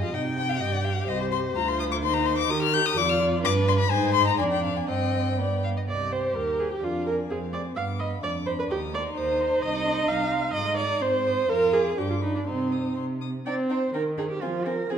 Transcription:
Already playing: D#5
0.02 F2 F4 F5
0.14 C3 D#4 D#5 G5
0.38 G5
0.50 F5
0.60 G2 G4 D#5
0.73 D5
0.85 F5
1.08 C2 C5 D#5
1.21 C5
1.32 C6
1.56 D2 F4 A#5
1.69 C6
1.80 D#6
1.92 D6
2.02 D#2 D#4 C5 C6
2.14 A#5
2.26 C6
2.38 D6
2.49 D#3 G4 A#4 D#6
2.63 F6
2.74 G6
2.86 D#6
2.96 F2 F4 D5 D6
3.10 F6
3.43 G2 D4 B4 D6
3.68 C6
3.79 B5
3.91 G#2 D#4 C5 G#5
4.14 C6
4.27 A#5
4.38 F2 D4 D5 G#5
4.52 G5
4.64 F5
4.77 G#5
4.88 G2 C4 D#5 G5
5.38 B3 D5
5.64 F5
5.77 D#5
5.88 C2 G4 D5 D#5
6.12 C5 G5
6.35 D#2 A#4 A#5
6.59 G#4 G5
6.72 G4
6.82 F2 D4 F4 F5
7.07 A#4 G#5
7.30 F2 C4 G#4 F5
7.53 D5 G#5
7.76 G2 B3 F5 D6
7.99 D#5 B5
8.22 F2 D4 D5 D6
8.46 C5 B5
8.59 B4
8.70 D#2 D#4 G4 D#6
8.94 D5 C6
9.16 D#2 C5 D#6
9.40 C6
9.62 C2 D#5 D#6
9.86 C6
10.08 C2 F5 D#6
10.32 C6
10.54 G#2 D#5 C6
10.78 D5 D#6
11.01 G#2 C4 C5 C6
11.27 D#6
11.49 F2 F4 A#4 F6
11.73 G#4 D6
11.97 G2 D4 G4 D6
12.10 F4
12.22 D#4 B5
12.36 D4
12.47 C3 C4 D#4 C6
12.72 D#6
12.97 C3 C6
13.21 D#6
13.46 C4 D#4 D5 G5
13.70 D#4 C5 G5
13.94 D#3 D#4 A#4 G5
14.18 D#4 G#4 G5
14.30 G4
14.42 F3 C4 F4 G#5
14.66 C4 A#4 G#5
14.90 F3 C4 G#4 G#5

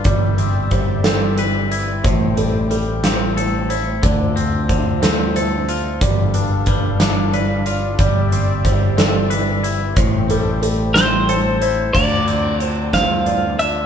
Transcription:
Already playing: G3
0.04 G1 G3 G4 D5 E5, kick, closed hi-hat
0.38 C4, closed hi-hat
0.71 G3 C5, kick, closed hi-hat
1.04 C4 A4, snare, closed hi-hat
1.38 B4, closed hi-hat
1.71 E4, closed hi-hat
2.03 A1 A2 A3 E4 C5 G5, kick, closed hi-hat
2.37 G3 A4, closed hi-hat
2.71 G3 A4, closed hi-hat
3.03 C4, snare, closed hi-hat
3.37 A4 C5, closed hi-hat
3.70 E4 C5, closed hi-hat
4.02 D2 D3 D4 F4 D5 E5, kick, closed hi-hat
4.36 C4, closed hi-hat
4.69 D3 C5, kick, closed hi-hat
5.02 C4 A4, snare, closed hi-hat
5.36 A4 C5, closed hi-hat
5.69 F4, closed hi-hat
6.01 G1 G3 D4 A4 D5 F5, kick, closed hi-hat
6.34 D4 B4, closed hi-hat
6.66 G3 B4, kick, closed hi-hat
7.00 D4, snare, closed hi-hat
7.32 B4 D5, closed hi-hat
7.66 F4 D5, closed hi-hat
7.99 G1 G3 G4 D5 E5, kick, closed hi-hat
8.32 C4, closed hi-hat
8.65 G3 C5, kick, closed hi-hat
8.97 C4 A4, snare, closed hi-hat
9.30 B4, closed hi-hat
9.63 E4, closed hi-hat
9.96 A1 A2 A3 A4 C5 G5, kick, closed hi-hat
10.30 G3 A4, closed hi-hat
10.62 G3 A4, closed hi-hat
10.94 C4 C5, snare, closed hi-hat
11.29 A4 C5, closed hi-hat
11.61 E4 C5, closed hi-hat
11.93 D2 D3 D4 F4 C5 D5 F5, kick, crash
12.28 C4, closed hi-hat
12.60 D3 C5, closed hi-hat
12.65 C5
12.93 C4 C5 F5, kick, snare, closed hi-hat
13.26 F4 D5, closed hi-hat
13.59 D3 D5 E5, closed hi-hat

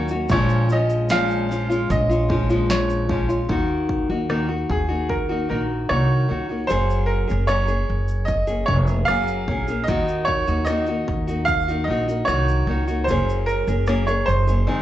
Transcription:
Already playing: D#2 C#3 D#3 F#3 A#3 C#4 D#4
0.09 C#4 F#4, shaker
0.14 A#3
0.29 A#1 A#2 F3 G#3 C#4 F4 C#5, kick, shaker
0.49 shaker
0.70 F3 G#3 C#4 F4 D#5, shaker
0.90 shaker
1.09 A#2 F3 G#3 C#4 F4 F5, snare, shaker
1.31 shaker
1.49 F3 G#3 C#4 F4, shaker
1.70 G#3 C#4 F4, shaker
1.90 A#1 D#5, kick, shaker
2.10 G#3 C#4 F4, shaker
2.29 F3 G#3 C#4 F4, kick
2.50 A#2 F3 G#3 C#4 F4, shaker
2.70 C#5, snare, shaker
2.90 shaker
3.09 F3 G#3 C#4 F4, kick
3.29 G#3 C#4 F4, shaker
3.49 D#2 D#3 A#3 D#4 F#4, kick
3.89 kick
4.10 D#2 A#3 D#4 F#4
4.29 D#3 A#3 D#4 F#4, cross-stick
4.49 A#3 D#4 F#4
4.70 D#2 G#4, kick
4.89 A#3 D#4 F#4
5.09 A#4, kick
5.29 A#3 D#4 F#4
5.49 A#1 D#3 A#3 D#4 F#4 A#4
5.89 C2 D#3 A#3 D#4 F#4 C#5, cross-stick
6.28 C#2 D#3 A#3 D#4 F#4
6.49 A#3 D#4 F#4
6.67 F#1 F#3 A#3 C#4 G#4 C5, shaker
6.90 shaker
7.06 A#4
7.28 F#1 A#3 C#4 G#4, shaker
7.47 F#3 A#3 C#4 G#4 C#5, cross-stick, shaker
7.68 A#3 C#4 G#4, shaker
7.89 F#1
8.08 shaker
8.25 D#5, kick, shaker
8.47 A#3 C#4 G#4, shaker
8.66 F1 F#3 A#3 C#5, kick
8.70 C#4 G#4
8.87 A#3 C#4 G#4, shaker
9.05 F#1 F#3 A#3 F5, cross-stick, shaker
9.09 C#4 G#4
9.28 shaker
9.48 A#1 F#3 A#3 C#4 G#4, kick
9.68 A#3 C#4 G#4, shaker
9.84 D#5, shaker
9.88 D#2 D#3 A#3 D#4 F#4, kick
10.08 shaker
10.25 C#5, kick
10.47 D#2 A#3 D#4 F#4, shaker
10.65 D#3 D#5, cross-stick, shaker
10.69 A#3 D#4 F#4
10.87 A#3 D#4 F#4, shaker
11.08 D#2, kick
11.27 A#3 D#4 F#4, shaker
11.45 F5, kick, shaker
11.68 A#3 D#4 F#4, shaker
11.84 A#1 D#3 D#5
11.89 A#3 D#4 F#4
12.08 A#3 D#4 F#4, shaker
12.25 C2 D#3 A#3 D#4 C#5, cross-stick, shaker
12.29 F#4
12.49 shaker
12.67 C#2 D#3 A#3 D#4 F#4
12.87 A#3 D#4 F#4, shaker
13.04 F#1 C5
13.08 F#3 A#3 C#4 G#4, shaker
13.29 shaker
13.46 A#4, shaker
13.67 F#1 A#3 C#4 G#4, shaker
13.87 F#3 A#3 C#4 G#4, cross-stick, shaker
14.07 A#3 C#4 G#4 C#5, shaker
14.26 F#1 C5, shaker
14.47 A#3 C#4 G#4, shaker
14.67 G#2 D#3 G#3 C4 D#4 G#4

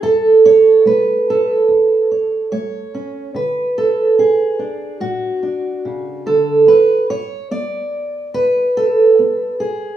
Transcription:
0.02 E2 A4
0.46 C#5
0.85 A3 B4
1.30 A4
1.68 E2
2.11 C#5
2.52 A3 C#5
2.95 C#4
3.35 D3 B4
3.78 A4
4.19 D4 G#4
4.59 D4
5.00 A2 F#4
5.43 D4
5.85 C#3
6.26 D3 A4
6.67 E2 B4
7.10 C#5
7.51 B3 D5
8.34 E2 B4
8.77 A4
9.19 B3
9.60 G#4

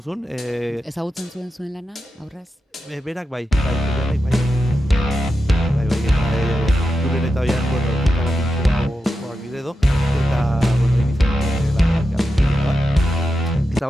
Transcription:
0.38 closed hi-hat
1.17 closed hi-hat
1.96 closed hi-hat
2.74 closed hi-hat
3.52 C#1 C#2, kick, open hi-hat
4.11 C#1 C#2
4.31 B1 B2, snare, open hi-hat
4.69 C#1 C#2
4.90 C#1 C#2, kick
5.11 open hi-hat
5.29 C#1 C#2
5.49 E1 E2, kick
5.69 C#1 C#2
5.90 snare, open hi-hat
6.07 C#1 C#2, kick
6.68 E1 E2, kick, open hi-hat
7.27 C#1 C#2
7.46 C#1 C#2, snare, open hi-hat
8.06 E1 E2, kick
8.26 open hi-hat
8.65 C#1 C#2, kick
9.04 snare, open hi-hat
9.83 C#1 C#2, kick, open hi-hat
10.41 C#1 C#2
10.61 B1 B2, snare, open hi-hat
10.99 C#1 C#2
11.20 C#1 C#2, kick
11.41 open hi-hat
11.58 C#1 C#2
11.79 E1 E2, kick
11.98 C#1 C#2
12.18 snare, open hi-hat
12.38 C#1 C#2, kick
12.97 E1 E2, kick, open hi-hat
13.55 C#1 C#2
13.74 C#1, open hi-hat

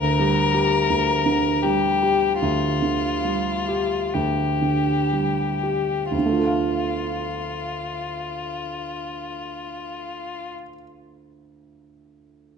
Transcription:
Already playing: D2 D3 A#4
0.19 G3
0.54 G4
0.90 D2
1.26 D3
1.62 G3 G4
2.03 G4
2.41 D2 F4
2.82 D3
3.25 G3
3.68 G4
4.14 D2 G4
4.62 D3
5.13 G3
5.63 G4
6.12 D2 F4
6.18 D3
6.26 A3
6.32 F4
6.39 A4
6.46 F5

